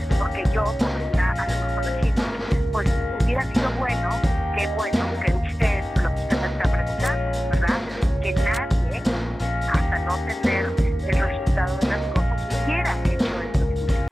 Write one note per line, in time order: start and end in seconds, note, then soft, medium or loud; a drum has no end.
0.00 0.32 D#2 medium
0.00 0.10 C#4 medium
0.00 0.10 G4 medium
0.00 0.84 C#5 loud
0.09 1.13 D#3 medium
0.09 1.15 A#3 medium
0.09 1.14 C#4 medium
0.09 1.13 G4 medium
0.09 kick medium
0.09 closed hi-hat medium
0.31 closed hi-hat soft
0.45 0.73 C2 medium
0.45 kick medium
0.45 closed hi-hat medium
0.65 closed hi-hat soft
0.79 1.07 C#2 medium
0.79 1.18 D#5 medium
0.79 snare loud
0.79 closed hi-hat medium
1.00 closed hi-hat soft
1.13 1.41 A#1 medium
1.13 1.47 G#3 soft
1.13 1.48 C#4 soft
1.13 1.48 F4 medium
1.13 1.51 F5 medium
1.13 kick loud
1.13 closed hi-hat medium
1.35 closed hi-hat medium
1.46 2.17 A#1 medium
1.46 2.84 A#2 medium
1.46 2.85 G#3 medium
1.46 2.86 C#4 medium
1.46 2.86 F4 medium
1.46 1.84 C#5 loud
1.46 closed hi-hat medium
1.68 closed hi-hat soft
1.82 1.99 C5 medium
1.82 closed hi-hat medium
2.02 kick medium
2.02 closed hi-hat medium
2.16 2.45 G#1 medium
2.16 snare medium
2.16 closed hi-hat medium
2.20 3.52 A#4 medium
2.39 snare soft
2.50 3.07 C#2 medium
2.50 kick medium
2.50 closed hi-hat medium
2.73 closed hi-hat soft
2.85 3.89 A#2 medium
2.85 3.89 G#3 medium
2.85 3.89 C#4 medium
2.85 3.88 F4 medium
2.85 kick medium
2.85 closed hi-hat medium
3.20 3.48 A#1 medium
3.20 kick medium
3.20 closed hi-hat medium
3.40 closed hi-hat soft
3.54 3.82 A#1 medium
3.54 snare loud
3.54 closed hi-hat medium
3.89 4.17 A#1 medium
3.89 4.24 G#3 medium
3.89 4.24 C#4 medium
3.89 4.24 F4 medium
3.89 closed hi-hat medium
4.10 closed hi-hat soft
4.23 4.79 D#2 medium
4.23 5.59 D#3 medium
4.23 5.61 A#3 medium
4.23 5.62 C#4 medium
4.23 5.62 G4 medium
4.23 4.63 G5 loud
4.23 kick loud
4.23 closed hi-hat medium
4.58 4.97 D#5 medium
4.58 closed hi-hat medium
4.78 closed hi-hat medium
4.92 5.20 F2 medium
4.92 5.28 F5 loud
4.92 snare medium
4.92 closed hi-hat medium
5.14 closed hi-hat soft
5.27 5.82 D#2 medium
5.27 5.44 F5 medium
5.27 kick medium
5.27 closed hi-hat medium
5.49 closed hi-hat soft
5.61 6.64 D#3 medium
5.61 6.66 A#3 medium
5.61 6.65 C#4 medium
5.61 6.63 G4 medium
5.61 7.03 D#5 loud
5.61 kick medium
5.61 closed hi-hat medium
5.81 closed hi-hat soft
5.96 6.24 C2 medium
5.96 kick medium
5.96 closed hi-hat medium
6.16 closed hi-hat soft
6.30 6.58 C#2 medium
6.30 snare loud
6.30 closed hi-hat medium
6.64 6.92 A#1 medium
6.64 6.98 G#3 soft
6.64 6.99 C#4 medium
6.64 6.99 F4 medium
6.64 kick loud
6.64 closed hi-hat medium
6.86 closed hi-hat medium
6.98 7.68 A#1 medium
6.98 8.35 A#2 medium
6.98 8.36 G#3 medium
6.98 8.38 C#4 medium
6.98 8.37 F4 medium
6.98 9.41 C#5 medium
6.98 closed hi-hat medium
7.33 closed hi-hat medium
7.53 kick medium
7.53 closed hi-hat soft
7.67 7.95 G#1 medium
7.67 snare medium
7.67 closed hi-hat medium
7.89 snare soft
7.89 closed hi-hat soft
8.01 8.58 C#2 medium
8.01 kick medium
8.01 closed hi-hat medium
8.23 closed hi-hat soft
8.36 9.40 A#2 medium
8.36 9.40 G#3 medium
8.36 9.41 C#4 medium
8.36 9.39 F4 medium
8.36 kick medium
8.36 closed hi-hat medium
8.70 8.99 A#1 medium
8.70 kick medium
8.70 closed hi-hat medium
8.91 closed hi-hat soft
9.04 9.33 A#1 medium
9.04 snare loud
9.04 closed hi-hat medium
9.39 9.68 A#1 medium
9.39 9.74 G#3 soft
9.39 9.75 C#4 soft
9.39 9.74 F4 soft
9.39 closed hi-hat medium
9.61 closed hi-hat soft
9.73 10.30 D#2 medium
9.73 11.11 D#3 medium
9.73 11.12 A#3 medium
9.73 11.13 C#4 medium
9.73 11.13 G4 medium
9.73 kick loud
9.73 closed hi-hat medium
9.95 closed hi-hat soft
10.09 closed hi-hat medium
10.29 closed hi-hat medium
10.43 10.71 F2 medium
10.43 snare medium
10.43 closed hi-hat medium
10.47 10.97 A#4 medium
10.65 closed hi-hat soft
10.77 11.33 D#2 medium
10.77 kick medium
10.77 closed hi-hat medium
10.99 11.86 C#5 medium
10.99 closed hi-hat soft
11.12 12.16 D#3 medium
11.12 12.17 A#3 medium
11.12 12.16 C#4 medium
11.12 12.15 G4 medium
11.12 kick medium
11.12 closed hi-hat medium
11.46 11.75 C2 medium
11.46 kick medium
11.46 closed hi-hat medium
11.67 closed hi-hat soft
11.81 12.09 C#2 medium
11.81 12.17 D#5 loud
11.81 snare loud
11.81 closed hi-hat medium
12.02 closed hi-hat soft
12.15 12.44 A#1 medium
12.15 12.49 G#3 soft
12.15 12.50 C#4 soft
12.15 12.50 F4 soft
12.15 kick loud
12.15 closed hi-hat medium
12.20 12.55 F5 medium
12.37 closed hi-hat medium
12.49 13.20 A#1 medium
12.49 13.87 A#2 medium
12.49 13.88 G#3 medium
12.49 13.89 C#4 medium
12.49 13.89 F4 medium
12.49 closed hi-hat medium
12.54 12.87 C#5 loud
12.85 13.23 C5 medium
12.85 closed hi-hat medium
13.05 kick medium
13.05 closed hi-hat soft
13.19 13.47 G#1 medium
13.19 14.08 A#4 medium
13.19 snare medium
13.19 closed hi-hat medium
13.54 14.08 C#2 medium
13.54 kick medium
13.54 closed hi-hat medium
13.76 closed hi-hat soft
13.88 14.08 A#2 soft
13.88 14.08 G#3 medium
13.88 14.08 C#4 medium
13.88 14.08 F4 medium
13.88 kick medium
13.88 closed hi-hat medium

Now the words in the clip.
porque yo podría a lo mejor decir, pues hubiera sido bueno, qué bueno que usted, lo que usted me está preguntando, ¿verdad? Que nadie, hasta no tener el resultado de las cosas, hubiera hecho estos juicios.